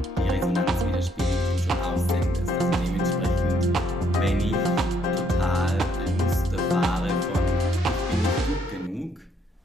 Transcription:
Already playing: A#3 D#4 F4 A#4
0.04 closed hi-hat
0.17 F2 C4 D#4 F4 A#4, muted clean electric guitar stroke, kick
0.29 C4, closed hi-hat
0.42 F3 C4
0.55 C4 D#4 F4 C5, closed hi-hat
0.68 F2, muted clean electric guitar stroke, kick, snare, clap
0.81 A#3, closed hi-hat
0.94 C4
1.07 closed hi-hat
1.19 F2 C3 F3 G3 C4 F4 G4 C5, kick, crash, shaker
1.32 closed hi-hat, shaker
1.45 shaker
1.58 closed hi-hat, shaker
1.70 C4 F4 G4 C5, kick, snare, clap, shaker
1.84 closed hi-hat, shaker
1.96 F2, shaker
2.09 C4 F4 G4 A4, closed hi-hat, shaker
2.22 kick, shaker
2.35 closed hi-hat, shaker
2.48 C4 F4 G4 C5, shaker
2.60 F3, closed hi-hat, shaker
2.73 kick, snare, clap, shaker
2.86 closed hi-hat, shaker
2.99 C4 F4 G4 C5, shaker
3.12 closed hi-hat, shaker
3.24 F2 C4 F4 G4 C5, kick, shaker
3.37 closed hi-hat, shaker
3.50 shaker
3.63 closed hi-hat, shaker
3.75 C4 F4 G4 A4, kick, snare, clap, shaker
3.89 closed hi-hat, shaker
4.01 F2, shaker
4.14 C4 F4 G4 D#5, closed hi-hat, shaker
4.27 kick, shaker
4.40 closed hi-hat, shaker
4.52 C4 F4 G4 C5, shaker
4.65 F3, closed hi-hat, shaker
4.78 kick, snare, clap, shaker
4.91 closed hi-hat, shaker
5.04 C4 F4 G4 C5, shaker
5.17 closed hi-hat, shaker
5.29 F2 C4 F4 G4 C5, kick, riser, shaker
5.43 closed hi-hat, shaker
5.55 open hi-hat, shaker
5.68 closed hi-hat, shaker
5.80 C4 F4 G4 C5, kick, snare, clap, shaker
5.94 closed hi-hat, shaker
6.07 F2, open hi-hat, shaker
6.19 C4 F4 G4 C5, closed hi-hat, shaker
6.32 kick, shaker
6.45 closed hi-hat, shaker
6.58 C4 F4 G4 C5, open hi-hat, shaker
6.71 F3, closed hi-hat, shaker
6.83 kick, snare, clap, shaker
6.96 closed hi-hat, shaker
7.09 C4 F4 G4 C5, open hi-hat, shaker
7.22 closed hi-hat, shaker
7.35 F2 C4 F4 G4 C5, kick, shaker
7.47 closed hi-hat, shaker
7.60 open hi-hat, shaker
7.73 closed hi-hat, shaker
7.85 C4 F4 G4 C5, kick, snare, clap, shaker
7.99 closed hi-hat, shaker
8.12 F2, open hi-hat, shaker
8.24 C4 F4 G4 C5, closed hi-hat, shaker
8.37 kick, snare

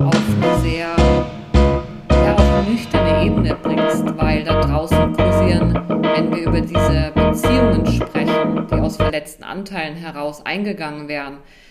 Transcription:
0.00 C#3, muted clean electric guitar stroke
0.13 B3 D#4, muted fingered electric bass stroke, muted clean electric guitar stroke, snare, clap, closed hi-hat
0.28 G#2 C#3
0.42 F3 B3 D#4 F4 B4 D#5, open hi-hat
0.56 B1, muted clean electric guitar stroke
0.98 C#2 F3 B3 D#4 F4 B4 D#5, kick, snare, crash
1.54 C#2 F4 B4 D#5, kick, snare
2.10 C#2 F3 B3 D#4 F4 B4 D#5, kick, snare
2.38 C#2 F4 B4 D#5, kick, snare, crash
2.94 F#1 E4 A#4 D#5
3.10 A#3 D#4
3.22 E3 G#3 A#3 D#4
3.37 A#1, muted clean electric guitar stroke
3.50 muted clean electric guitar stroke
3.65 E3 G#3 A#3 D#4, muted clean electric guitar stroke
3.77 E4 A#4 D#5
3.93 E3 G#3 A#3 D#4
4.06 muted clean electric guitar stroke
4.21 G#1 E3 G#3 A#3 D#4, muted clean electric guitar stroke
4.49 F#1 E4 A#4 D#5
4.63 C#2, muted clean electric guitar stroke
4.91 E1 E3 G#3 A#3 D#4 E4 A#4 D#5
5.05 A#3 D#4, muted clean electric guitar stroke
5.19 F#1 E4 A#4 D#5
5.34 A#3 D#4
5.47 E3 G#3 A#3 D#4
5.61 A#1, muted clean electric guitar stroke
5.75 muted clean electric guitar stroke
5.89 E3 G#3 A#3 D#4, muted clean electric guitar stroke
6.04 E4 A#4 D#5
6.17 E3 G#3 A#3 D#4, muted clean electric guitar stroke
6.32 muted clean electric guitar stroke
6.46 G#1 E3 G#3 A#3 D#4, muted clean electric guitar stroke
6.75 F#1 E4 A#4 D#5
6.88 C#2, muted clean electric guitar stroke
7.15 E1 E3 G#3 A#3 D#4 E4 A#4 D#5
7.31 A#3 D#4, muted clean electric guitar stroke
7.43 F#1 E4 A#4 D#5
7.59 A#3 D#4
7.72 E3 G#3 A#3 D#4
7.87 A#1, muted clean electric guitar stroke
8.01 muted clean electric guitar stroke
8.15 E3 G#3 A#3 D#4, muted clean electric guitar stroke
8.28 E4 A#4 D#5
8.44 E3 G#3 A#3 D#4, muted clean electric guitar stroke
8.56 muted clean electric guitar stroke
8.71 G#1 E3 G#3 A#3 D#4, muted clean electric guitar stroke
8.99 F#1 E4 A#4 D#5

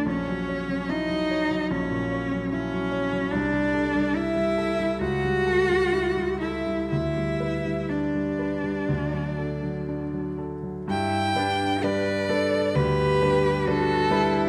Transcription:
0.06 A#1 C#4 C#5
0.28 F#3
0.49 C#5
0.69 F#3
0.89 D#4 E4 D#5
1.09 F#3
1.31 C#5
1.51 F#3
1.71 A#1 C#4 C#5
1.91 A#2
2.12 C#5
2.32 F#3
2.52 C#4 E4 C#5
2.73 F#3
2.92 C#5
3.13 F#3
3.31 C2 D4 D5
3.53 G3
3.74 A4
3.95 G3
4.15 E4 E5
4.36 G3
4.58 A4
4.80 G3
5.00 C#2 F#4 F#5
5.24 G3
5.47 A4
5.69 G3
5.92 E4
6.17 G3
6.40 E4 A4 E5
6.67 G3
6.90 D2 E4 E5
7.16 G3
7.40 B4
7.66 G3
7.89 D4 D5
8.15 G3
8.39 B4
8.64 G3
8.88 D2
9.13 F#3
9.38 A4
9.63 F#3
9.89 D4
10.13 F#3
10.38 A4
10.63 F#3
10.88 G2 E4 G5
11.35 G3 D4 B4
11.83 G3 D4 B4 D5
12.29 G3 D4 A4 B4
12.75 D2 G4 B4
13.22 G3 D4 B4
13.66 G3 D4 F#4 A4 B4
14.10 G3 D4 E4 B4

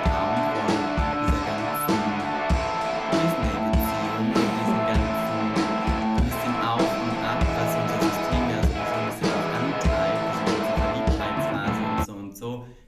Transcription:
0.02 D3 A3 D4 F#4, kick
0.06 crash
0.36 crash
0.49 A3 D4 F#4
0.54 snare
0.65 D3 A3 D4 F#4, snare, crash
0.96 D3 A3 D4 F#4, kick, crash
1.12 muted overdriven electric guitar stroke
1.28 kick, crash
1.43 A3 D4 F#4
1.57 D3 A3 D4 F#4, crash
1.72 muted overdriven electric guitar stroke
1.88 D3 A3 D4 F#4, snare, crash
2.05 A3 D4 F#4
2.20 crash
2.35 A3 D4 F#4
2.49 A2 E3 A3 C4 E4, kick, crash
2.81 crash
2.96 A3 C4 E4
3.10 A2 E3 A3 C4 E4, snare, crash
3.41 E3 A3 C4 E4, kick, crash
3.57 muted overdriven electric guitar stroke
3.73 kick, crash
3.85 A3 C4 E4
4.00 E3 A3 C4 E4
4.04 crash
4.17 muted overdriven electric guitar stroke
4.31 A2 E3 A3 C4 E4, crash
4.36 snare
4.46 A3 C4 E4
4.66 crash
4.76 A3 C4 E4
4.92 A2 E3 A3 C4 E4, kick, crash
5.26 crash
5.39 A3 C4 E4
5.53 A2 E3 A3 C4 E4, snare, crash
5.84 E3 A3 C4 E4, kick, crash
6.01 muted overdriven electric guitar stroke
6.18 kick, crash
6.31 A3 C4 E4
6.44 E3 A3 C4 E4
6.48 crash
6.62 muted overdriven electric guitar stroke
6.76 A2 E3 A3 C4 E4, snare, crash
6.90 A3 C4 E4
7.10 crash
7.23 A3 C4 E4
7.36 E2 B2 E3 G#3 B3 E4
7.41 kick, crash
7.71 crash
7.85 E3 G#3 B3 E4, snare
7.99 E2 B2 E3 G#3 B3 E4, snare, crash
8.28 E3 G#3 B3 E4, crash
8.32 kick
8.46 muted overdriven electric guitar stroke
8.62 kick, crash
8.76 E3 G#3 B3 E4
8.92 E3 G#3 B3 E4, crash
9.09 muted overdriven electric guitar stroke
9.22 E2 B2 E3 G#3 B3 E4, snare, crash
9.38 E3 G#3 B3 E4
9.55 crash
9.67 E3 G#3 B3 E4
9.82 A2 E3 A3 C4 E4, kick, crash
10.15 crash
10.30 A3 C4 E4, snare
10.45 A2 E3 A3 C4 E4, snare, crash
10.75 E3 A3 C4 E4, kick, crash
10.91 muted overdriven electric guitar stroke
11.07 kick, snare
11.20 A3 C4 E4
11.35 E3 A3 C4, high tom
11.39 E4
11.51 muted overdriven electric guitar stroke, high tom
11.65 A2 E3 A3 C4 E4, mid tom
11.80 A3 C4 E4
11.98 floor tom

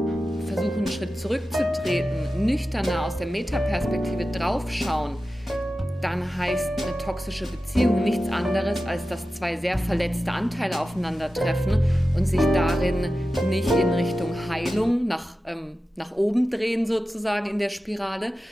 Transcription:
Already playing: F2 G#3 A#3 D#4 G4
0.57 C5
0.85 E2, brush sweep, snare, hi-hat pedal
1.52 D#5, snare
1.84 C2, brush sweep, snare
1.88 D5
2.83 brush sweep, snare, hi-hat pedal
2.87 C5
3.15 D#2
3.48 C2
3.53 D5
3.81 A#1 G#3 A#3 D4, brush sweep
3.86 F#4
4.81 brush sweep, snare, hi-hat pedal
5.47 C#5, snare
5.79 F#1, brush sweep
6.48 D5
6.78 brush sweep, snare, hi-hat pedal
6.83 C#5
7.44 snare
7.75 D#2 G3 A#3 D4, brush sweep, snare
7.80 F4 C5
8.45 D5
8.75 brush sweep, snare, hi-hat pedal
9.73 A#1, brush sweep
10.72 brush sweep, snare, hi-hat pedal
11.36 C2 B4
11.41 C5
11.70 F1, brush sweep
12.34 G#3 C4 D#4
12.38 G4 D5
12.68 brush sweep, snare, hi-hat pedal
13.00 C2
13.34 F2 C5, snare
13.64 A#1 G#3 C4 D4, brush sweep, snare
13.69 F4 A#4
14.65 brush sweep, snare, hi-hat pedal

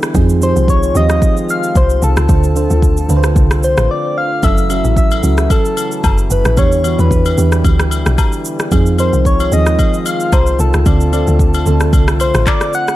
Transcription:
Already playing: D3 E3 G3 B3 D4 E4 G4 A4
0.03 cross-stick, shaker
0.14 F2 D#3 F3 G#3 C4 D#4 F4 G#4, kick, shaker
0.29 shaker
0.41 F3 C4 D#4 G4 C5, shaker
0.49 G#4
0.56 C2, shaker
0.68 C#5, kick, shaker
0.83 shaker
0.94 D#2 F3 C4 D#4 G4 D#5, shaker
1.10 cross-stick, shaker
1.22 kick, shaker
1.37 shaker
1.49 F5, shaker
1.64 shaker
1.75 C2 C5, kick, shaker
1.90 shaker
2.02 C2 A4, shaker
2.17 C#2, cross-stick, shaker
2.28 D2 D3 A3 D4 F4 C5, kick, shaker
2.44 shaker
2.55 D3 D4 F4 C5, shaker
2.70 D2, shaker
2.82 kick, shaker
2.97 shaker
3.09 D2 D3 D4 F4 B4, shaker
3.17 C5
3.24 cross-stick, shaker
3.36 C2, kick, shaker
3.51 cross-stick, shaker
3.63 C5, shaker
3.77 A1, cross-stick, shaker
3.91 D5
4.18 F5
4.42 F#1 C#3 E3 F#3 C#4 E4 A4 E5, kick, high agogo, shaker
4.58 shaker
4.69 F#3 C#4 E4 F#4, high agogo, shaker
4.85 A1, shaker
4.96 E5, kick, shaker
5.11 high agogo, shaker
5.23 C#2 F#3 C#4 E4 F#4, shaker
5.38 cross-stick, shaker
5.50 A4, kick, high agogo, shaker
5.65 shaker
5.77 high agogo, shaker
5.92 shaker
6.04 F#1 A4, kick, high agogo, low woodblock, shaker
6.18 shaker
6.30 F#1 B4, shaker
6.45 A1, cross-stick, shaker
6.56 E2 D3 E3 G3 B3 D4 G4 C#5, kick, high agogo, shaker
6.72 shaker
6.83 E3 B3 D4 F#4, high agogo, shaker
6.99 E2 B4, shaker
7.11 kick, shaker
7.26 high agogo, shaker
7.37 E2 E3 B3 D4 G4, shaker
7.52 cross-stick, shaker
7.64 D2, kick, high agogo, shaker
7.80 cross-stick, shaker
7.91 high agogo, shaker
8.06 B1, cross-stick, shaker
8.18 kick, high agogo, low woodblock, shaker
8.33 shaker
8.45 shaker
8.60 cross-stick, shaker
8.71 F2 D#3 F3 G#3 C4 D#4 F4 G#4, kick, high agogo, shaker
8.86 shaker
8.98 F3 C4 D#4 A#4 C5, high agogo, shaker
9.13 C2, shaker
9.25 C#5, kick, shaker
9.40 high agogo, shaker
9.51 D#2 F3 C4 D#4 G#4 D#5, shaker
9.66 cross-stick, shaker
9.79 kick, high agogo, shaker
9.94 shaker
10.06 F5, high agogo, shaker
10.20 shaker
10.32 C2 C5, kick, high agogo, low woodblock, shaker
10.47 shaker
10.59 C2 A4, shaker
10.74 C#2, cross-stick, shaker
10.85 D2 D3 A3 C4 F4 D5, kick, high agogo, shaker
11.01 shaker
11.12 D3 C4 F4 D5, high agogo, shaker
11.27 D2, shaker
11.39 kick, shaker
11.54 high agogo, shaker
11.66 D2 D3 C4 F4 A4, shaker
11.80 cross-stick, shaker
11.93 C2, kick, high agogo, shaker
12.08 cross-stick, shaker
12.20 C5, high agogo, shaker
12.35 A1, cross-stick, shaker
12.47 D5, kick, clap, high agogo, low woodblock, shaker
12.61 cross-stick, shaker
12.74 F#5, shaker
12.88 cross-stick, shaker

